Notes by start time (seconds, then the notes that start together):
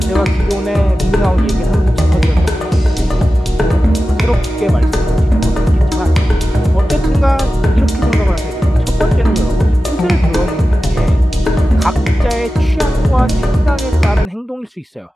Already playing: D#4 F#4 A#4 F#5
0.01 closed hi-hat, cabasa
0.15 C#2 D#4, cowbell, cabasa, low woodblock
0.26 finger snap, kick, cabasa
0.39 D#1, cross-stick, cabasa
0.51 closed hi-hat, cabasa, low woodblock
0.65 cabasa
0.75 A#2, kick, cowbell, cabasa
0.89 cabasa, low woodblock
1.00 D#1 C#3, closed hi-hat, cabasa
1.14 D#1, cross-stick, cabasa
1.24 D#4, kick, cabasa, low woodblock
1.38 cowbell, percussion blips, cabasa
1.49 D#1, closed hi-hat, cabasa
1.63 D#1, cabasa, low woodblock
1.73 kick, cross-stick, cabasa
1.87 A#2, cabasa
1.98 D#2 D#3, closed hi-hat, cowbell, cabasa, low woodblock
2.12 A#1 D#3, closed hi-hat, cabasa
2.23 finger snap, kick, closed hi-hat, cabasa
2.37 D#2 F3, cabasa, low woodblock
2.47 cross-stick, closed hi-hat, cabasa
2.61 cowbell, cabasa
2.72 D#4, kick, crash, cabasa
2.86 cross-stick, cabasa, low woodblock
2.97 D#1, closed hi-hat, cabasa
3.10 D#1, cowbell, cabasa
3.21 A#2, kick, cabasa, low woodblock
3.35 cabasa
3.46 D#1, closed hi-hat, cabasa
3.59 D#1 C#3, cross-stick, cabasa, low woodblock
3.70 D#4, kick, cowbell, cabasa
3.84 D#2, percussion blips, cabasa
3.95 closed hi-hat, cabasa, low woodblock
4.09 C#2, cabasa
4.20 finger snap, kick, cross-stick, cabasa
4.33 D#1 A#2, cowbell, cabasa, low woodblock
4.44 closed hi-hat, cabasa
4.58 cabasa
4.69 C#3, kick, cabasa, low woodblock
4.82 D#4, cabasa
4.92 D#1, cross-stick, closed hi-hat, cowbell, cabasa
5.07 D#1, cabasa, low woodblock
5.18 kick, cabasa
5.32 percussion blips, cabasa
5.43 D#1 A#2, closed hi-hat, cabasa, low woodblock
5.56 D#1, cross-stick, cowbell, cabasa
5.67 kick, cabasa
5.81 C#3, cabasa, low woodblock
5.92 D#4, closed hi-hat, cabasa
6.05 D#2, cabasa
6.16 finger snap, kick, cowbell, cabasa, low woodblock
6.30 D#1, cross-stick, cabasa
6.41 closed hi-hat, cabasa
6.55 C#2 A#2, cabasa, low woodblock
6.64 kick, cabasa
6.79 cowbell, cabasa
6.90 D#1 C#3, cross-stick, closed hi-hat, cabasa, low woodblock
7.04 D#1 D#4, cabasa
7.15 kick, cabasa
7.29 cabasa, low woodblock
7.39 D#1, closed hi-hat, cowbell, cabasa
7.53 D#1, cabasa
7.64 A#2, kick, cross-stick, cabasa, low woodblock
7.78 D#2, percussion blips, cabasa
7.88 closed hi-hat, cabasa
8.02 C#2 C#3, cowbell, cabasa, low woodblock
8.13 D#4, finger snap, kick, cabasa
8.27 D#1, cross-stick, cabasa
8.38 closed hi-hat, cabasa, low woodblock
8.51 cabasa
8.62 kick, cowbell, cabasa
8.76 A#2, cabasa, low woodblock
8.87 D#1, closed hi-hat, cabasa
9.01 D#1, cross-stick, cabasa
9.11 C#3, kick, cabasa, low woodblock
9.25 D#4, cowbell, percussion blips, cabasa
9.36 D#1, closed hi-hat, cabasa
9.50 D#1, cabasa, low woodblock
9.60 kick, cross-stick, cabasa
9.74 cabasa
9.85 closed hi-hat, cowbell, cabasa, low woodblock
9.99 F3, cabasa
10.10 F#3, finger snap, kick, closed hi-hat, cabasa
10.24 D#3, cabasa, low woodblock
10.34 D#1 D#4, cross-stick, closed hi-hat, cabasa
10.48 cowbell, cabasa
10.59 kick, cabasa
10.73 cross-stick, cabasa, low woodblock
10.84 D#1 C#3, closed hi-hat, ride, cabasa
10.97 D#1 A#2, cowbell, cabasa
11.08 kick, cabasa, low woodblock
11.22 cabasa
11.33 D#1, closed hi-hat, ride, cabasa
11.45 D#1 D#4, cross-stick, cabasa, low woodblock
11.57 kick, cowbell, cabasa
11.71 D#2, percussion blips, cabasa
11.81 closed hi-hat, ride, cabasa, low woodblock
11.96 C#2 C#3, cabasa
12.06 A#2, finger snap, kick, cross-stick, cabasa
12.20 D#1, cowbell, cabasa, low woodblock
12.30 closed hi-hat, ride, cabasa
12.45 cabasa
12.56 D#4, kick, cabasa, low woodblock
12.69 cabasa
12.80 D#1, cross-stick, closed hi-hat, ride, cowbell, cabasa
12.94 D#1, cabasa, low woodblock
13.05 C#3, kick, cabasa
13.19 A#2, percussion blips, cabasa
13.29 D#1, closed hi-hat, ride, cabasa, low woodblock
13.43 D#1, cross-stick, cowbell, cabasa
13.54 kick, cabasa
13.68 D#4, cabasa, low woodblock
13.79 closed hi-hat, ride, cabasa
13.92 D#2, cabasa
14.03 finger snap, kick, cowbell, cabasa, low woodblock
14.16 D#1 C#3, cross-stick, cabasa